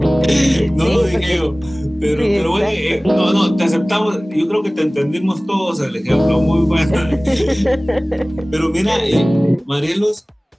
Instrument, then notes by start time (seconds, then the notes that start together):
fm electric piano
0.01 C#2 E3 G#3 B3
0.05 D#4
3.05 F#3 G#3 B3
3.09 D#4
6.08 C#2 E3 G#3 B3
6.13 D4
6.19 D#4
9.12 B2 E3 F#3 A3
9.16 C#4